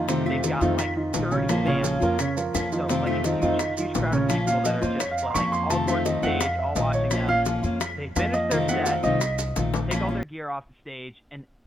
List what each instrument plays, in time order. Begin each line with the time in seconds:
Already playing: upright bass F2
0.08 steel-string acoustic guitar C3 D#3 A3 C4 F4, grand piano C3 C4 C5, high bongo, maracas
0.26 steel-string acoustic guitar D#3 A3 C4 F4, high bongo, claves
0.43 steel-string acoustic guitar D#3 A3 C4 F4, grand piano D#3 D#4 F4, high bongo, maracas
0.60 upright bass F2, grand piano D#3 D#4 F4, steel-string acoustic guitar D#3 A3 C4 F4, high bongo, maracas
0.78 muted steel-string acoustic guitar stroke, high bongo, claves, maracas
0.96 grand piano D#3 D#4 F4
1.13 upright bass A#1, steel-string acoustic guitar D#3 A3 C4 F4, high bongo, low bongo, maracas
1.31 grand piano C#3 C#4 C#5, high bongo, maracas
1.48 steel-string acoustic guitar F3 A#3 C#4 F4, grand piano F3 F4 A#4, high bongo, claves, maracas
1.65 grand piano C#3 C#4 C#5, steel-string acoustic guitar A#3 C#4 F4, high bongo
1.82 steel-string acoustic guitar F3 A#3 C#4 F4, high bongo, maracas
2.00 upright bass F2, grand piano F3 F4 A#4, steel-string acoustic guitar A#3 C#4 F4, high bongo, maracas
2.18 grand piano C#3 C#4 C#5, muted steel-string acoustic guitar stroke, high bongo, claves, maracas
2.37 grand piano F3 F4 A#4, maracas
2.53 upright bass F2, steel-string acoustic guitar F3 A#3 C#4 F4, high bongo, low bongo, claves, maracas
2.72 grand piano D#3 D#4 F4, high bongo, maracas
2.88 steel-string acoustic guitar C3 D#3 A3 C4 F4, grand piano C3 C4 C5, high bongo, maracas
3.06 steel-string acoustic guitar D#3 A3 C4 F4, high bongo, claves
3.23 steel-string acoustic guitar D#3 A3 C4 F4, grand piano D#3 D#4 F4, high bongo, maracas
3.42 upright bass F2, grand piano D#3 D#4 F4, steel-string acoustic guitar D#3 A3 C4 F4, high bongo, maracas
3.59 muted steel-string acoustic guitar stroke, high bongo, claves, maracas
3.77 grand piano D#3 D#4 F4, maracas
3.93 upright bass A#1, steel-string acoustic guitar D#3 A3 C4 F4, high bongo, low bongo, maracas
4.12 grand piano C#3 C#4 C#5, high bongo, maracas
4.29 steel-string acoustic guitar F3 A#3 C#4 F4, high bongo, claves, maracas
4.47 steel-string acoustic guitar A#3 C#4 F4, grand piano F5, high bongo, maracas
4.64 steel-string acoustic guitar F3 A#3 C#4 F4, grand piano D#5, high bongo, maracas
4.81 upright bass F2, steel-string acoustic guitar A#3 C#4 F4, grand piano C5, high bongo, maracas
4.99 grand piano C#5, muted steel-string acoustic guitar stroke, high bongo, claves, maracas
5.11 grand piano F5
5.18 maracas
5.23 grand piano A#5
5.30 grand piano C6
5.34 upright bass F2, steel-string acoustic guitar F3 A#3 C#4 F4, grand piano C#6, high bongo, low bongo, claves, maracas
5.52 grand piano C6, high bongo, maracas
5.70 steel-string acoustic guitar C3 D#3 A3 C4 F4, grand piano A5, high bongo, maracas
5.87 steel-string acoustic guitar D#3 A3 C4 F4, grand piano C5, high bongo, claves, maracas
6.05 steel-string acoustic guitar D#3 A3 C4 F4, grand piano D#5, high bongo, maracas
6.22 upright bass F2, steel-string acoustic guitar D#3 A3 C4 F4, grand piano F#5, high bongo, maracas
6.40 grand piano F5, muted steel-string acoustic guitar stroke, high bongo, claves, maracas
6.59 grand piano E5
6.75 upright bass A#1, steel-string acoustic guitar D#3 A3 C4 F4, grand piano D#5, high bongo, low bongo, maracas
6.93 grand piano C#5, high bongo, maracas
7.10 steel-string acoustic guitar F3 A#3 C#4 F4, grand piano C5, high bongo, claves, maracas
7.28 steel-string acoustic guitar A#3 C#4 F4, grand piano F5, high bongo
7.45 steel-string acoustic guitar F3 A#3 C#4 F4, high bongo, maracas
7.63 upright bass F2, steel-string acoustic guitar A#3 C#4 F4, high bongo, maracas
7.80 muted steel-string acoustic guitar stroke, high bongo, claves, maracas
8.15 upright bass F2, steel-string acoustic guitar F3 A#3 C#4 F4, grand piano F5, high bongo, low bongo, claves, maracas
8.33 grand piano D#5, high bongo, maracas
8.51 steel-string acoustic guitar C3 D#3 A3 C4 F4, high bongo, maracas
8.69 steel-string acoustic guitar D#3 A3 C4 F4, grand piano F#5, high bongo, claves, maracas
8.86 steel-string acoustic guitar D#3 A3 C4 F4, grand piano F5, high bongo, maracas
9.03 upright bass C2, steel-string acoustic guitar D#3 A3 C4 F4, grand piano D#5, high bongo, maracas
9.21 muted steel-string acoustic guitar stroke, high bongo, claves, maracas
9.38 high bongo, maracas
9.56 upright bass A#1, steel-string acoustic guitar D#3 A3 C4 F4, low bongo, maracas
9.74 low bongo, maracas
9.91 steel-string acoustic guitar F3 A#3 C#4 F4, high bongo, claves, maracas
10.08 steel-string acoustic guitar A#3 C#4 F4, high bongo